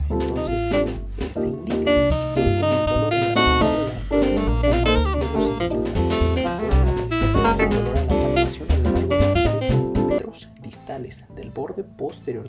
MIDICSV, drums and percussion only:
0, 0, Header, 1, 2, 480
1, 0, Start_track
1, 0, Key_signature, -2, "minor"
1, 0, Tempo, 249688
1, 1842, Time_signature, 4, 2, 24, 8
1, 19578, End_track
2, 0, Start_track
2, 0, Title_t, "Drums"
2, 380, Note_on_c, 9, 44, 46
2, 384, Note_on_c, 9, 38, 49
2, 572, Note_off_c, 9, 44, 0
2, 576, Note_off_c, 9, 38, 0
2, 683, Note_on_c, 9, 38, 37
2, 875, Note_off_c, 9, 38, 0
2, 889, Note_on_c, 9, 25, 47
2, 1369, Note_on_c, 9, 44, 53
2, 1372, Note_on_c, 9, 38, 57
2, 1561, Note_off_c, 9, 44, 0
2, 1565, Note_off_c, 9, 38, 0
2, 1653, Note_on_c, 9, 38, 37
2, 1844, Note_off_c, 9, 25, 0
2, 1844, Note_on_c, 9, 25, 45
2, 1845, Note_off_c, 9, 38, 0
2, 2313, Note_on_c, 9, 44, 53
2, 2317, Note_on_c, 9, 38, 53
2, 2505, Note_off_c, 9, 44, 0
2, 2509, Note_off_c, 9, 38, 0
2, 2797, Note_off_c, 9, 25, 0
2, 2797, Note_on_c, 9, 25, 39
2, 3263, Note_on_c, 9, 44, 58
2, 3266, Note_on_c, 9, 38, 60
2, 3455, Note_off_c, 9, 44, 0
2, 3459, Note_off_c, 9, 38, 0
2, 3762, Note_off_c, 9, 25, 0
2, 3762, Note_on_c, 9, 25, 41
2, 4034, Note_on_c, 9, 51, 56
2, 4041, Note_on_c, 9, 36, 67
2, 4226, Note_off_c, 9, 51, 0
2, 4233, Note_off_c, 9, 36, 0
2, 4236, Note_on_c, 9, 44, 49
2, 4428, Note_off_c, 9, 44, 0
2, 4531, Note_on_c, 9, 38, 36
2, 4723, Note_off_c, 9, 38, 0
2, 4738, Note_off_c, 9, 25, 0
2, 4738, Note_on_c, 9, 25, 49
2, 5213, Note_on_c, 9, 44, 60
2, 5217, Note_on_c, 9, 38, 55
2, 5405, Note_off_c, 9, 44, 0
2, 5409, Note_off_c, 9, 38, 0
2, 5692, Note_off_c, 9, 25, 0
2, 5692, Note_on_c, 9, 25, 42
2, 6172, Note_on_c, 9, 44, 53
2, 6176, Note_on_c, 9, 38, 49
2, 6364, Note_off_c, 9, 44, 0
2, 6368, Note_off_c, 9, 38, 0
2, 6451, Note_on_c, 9, 38, 45
2, 6643, Note_off_c, 9, 38, 0
2, 6662, Note_off_c, 9, 25, 0
2, 6662, Note_on_c, 9, 25, 46
2, 6938, Note_on_c, 9, 36, 67
2, 6938, Note_on_c, 9, 51, 65
2, 7130, Note_off_c, 9, 36, 0
2, 7130, Note_off_c, 9, 51, 0
2, 7141, Note_on_c, 9, 44, 54
2, 7333, Note_off_c, 9, 44, 0
2, 7432, Note_on_c, 9, 38, 33
2, 7624, Note_off_c, 9, 38, 0
2, 7629, Note_off_c, 9, 25, 0
2, 7629, Note_on_c, 9, 25, 49
2, 8100, Note_on_c, 9, 44, 56
2, 8104, Note_on_c, 9, 38, 54
2, 8292, Note_off_c, 9, 44, 0
2, 8296, Note_off_c, 9, 38, 0
2, 8389, Note_on_c, 9, 38, 39
2, 8581, Note_off_c, 9, 38, 0
2, 8586, Note_off_c, 9, 25, 0
2, 8586, Note_on_c, 9, 25, 45
2, 9056, Note_on_c, 9, 44, 55
2, 9060, Note_on_c, 9, 38, 57
2, 9249, Note_off_c, 9, 44, 0
2, 9253, Note_off_c, 9, 38, 0
2, 9530, Note_off_c, 9, 25, 0
2, 9530, Note_on_c, 9, 25, 42
2, 10012, Note_on_c, 9, 44, 51
2, 10016, Note_on_c, 9, 38, 51
2, 10204, Note_off_c, 9, 44, 0
2, 10208, Note_off_c, 9, 38, 0
2, 10493, Note_off_c, 9, 25, 0
2, 10493, Note_on_c, 9, 25, 48
2, 10958, Note_on_c, 9, 44, 53
2, 11150, Note_off_c, 9, 44, 0
2, 11248, Note_on_c, 9, 38, 51
2, 11437, Note_off_c, 9, 25, 0
2, 11437, Note_off_c, 9, 38, 0
2, 11437, Note_on_c, 9, 25, 46
2, 11437, Note_on_c, 9, 38, 39
2, 11437, Note_on_c, 9, 49, 74
2, 11440, Note_on_c, 9, 36, 65
2, 11629, Note_off_c, 9, 38, 0
2, 11629, Note_off_c, 9, 49, 0
2, 11633, Note_off_c, 9, 36, 0
2, 11724, Note_on_c, 9, 51, 68
2, 11728, Note_on_c, 9, 38, 68
2, 11916, Note_off_c, 9, 51, 0
2, 11919, Note_on_c, 9, 44, 51
2, 11920, Note_off_c, 9, 38, 0
2, 12111, Note_off_c, 9, 44, 0
2, 12221, Note_on_c, 9, 38, 38
2, 12412, Note_off_c, 9, 25, 0
2, 12412, Note_off_c, 9, 38, 0
2, 12412, Note_on_c, 9, 25, 46
2, 12412, Note_on_c, 9, 38, 41
2, 12605, Note_off_c, 9, 38, 0
2, 12894, Note_on_c, 9, 44, 62
2, 12898, Note_on_c, 9, 38, 63
2, 13087, Note_off_c, 9, 44, 0
2, 13090, Note_off_c, 9, 38, 0
2, 13191, Note_on_c, 9, 38, 32
2, 13383, Note_off_c, 9, 38, 0
2, 13385, Note_off_c, 9, 25, 0
2, 13385, Note_on_c, 9, 25, 50
2, 13385, Note_on_c, 9, 38, 44
2, 13577, Note_off_c, 9, 38, 0
2, 13854, Note_on_c, 9, 44, 46
2, 13858, Note_on_c, 9, 38, 57
2, 14046, Note_off_c, 9, 44, 0
2, 14050, Note_off_c, 9, 38, 0
2, 14130, Note_on_c, 9, 36, 59
2, 14148, Note_on_c, 9, 38, 41
2, 14322, Note_off_c, 9, 36, 0
2, 14331, Note_off_c, 9, 25, 0
2, 14331, Note_off_c, 9, 38, 0
2, 14331, Note_on_c, 9, 25, 44
2, 14331, Note_on_c, 9, 38, 42
2, 14523, Note_off_c, 9, 38, 0
2, 14817, Note_on_c, 9, 44, 56
2, 14821, Note_on_c, 9, 38, 65
2, 15009, Note_off_c, 9, 44, 0
2, 15013, Note_off_c, 9, 38, 0
2, 15093, Note_on_c, 9, 38, 41
2, 15286, Note_off_c, 9, 38, 0
2, 15291, Note_off_c, 9, 25, 0
2, 15291, Note_on_c, 9, 25, 50
2, 15291, Note_on_c, 9, 38, 46
2, 15483, Note_off_c, 9, 38, 0
2, 15565, Note_on_c, 9, 36, 78
2, 15574, Note_on_c, 9, 49, 74
2, 15757, Note_off_c, 9, 36, 0
2, 15765, Note_on_c, 9, 44, 50
2, 15766, Note_off_c, 9, 49, 0
2, 15957, Note_off_c, 9, 44, 0
2, 16247, Note_off_c, 9, 25, 0
2, 16247, Note_on_c, 9, 25, 44
2, 16247, Note_on_c, 9, 38, 43
2, 16439, Note_off_c, 9, 38, 0
2, 16711, Note_on_c, 9, 44, 69
2, 16715, Note_on_c, 9, 38, 66
2, 16903, Note_off_c, 9, 44, 0
2, 16907, Note_off_c, 9, 38, 0
2, 17002, Note_on_c, 9, 38, 37
2, 17194, Note_off_c, 9, 38, 0
2, 17211, Note_off_c, 9, 25, 0
2, 17211, Note_on_c, 9, 25, 40
2, 17211, Note_on_c, 9, 38, 43
2, 17403, Note_off_c, 9, 38, 0
2, 17700, Note_on_c, 9, 44, 59
2, 17704, Note_on_c, 9, 38, 59
2, 17893, Note_off_c, 9, 44, 0
2, 17896, Note_off_c, 9, 38, 0
2, 17968, Note_on_c, 9, 36, 57
2, 18161, Note_off_c, 9, 36, 0
2, 18164, Note_off_c, 9, 25, 0
2, 18164, Note_on_c, 9, 25, 50
2, 18164, Note_on_c, 9, 38, 45
2, 18356, Note_off_c, 9, 38, 0
2, 18638, Note_on_c, 9, 44, 54
2, 18642, Note_on_c, 9, 38, 66
2, 18830, Note_off_c, 9, 44, 0
2, 18834, Note_off_c, 9, 38, 0
2, 19121, Note_off_c, 9, 25, 0
2, 19121, Note_on_c, 9, 25, 43
2, 19121, Note_on_c, 9, 38, 44
2, 19313, Note_off_c, 9, 38, 0
2, 19578, Note_off_c, 9, 25, 0
2, 19578, End_track
0, 0, End_of_file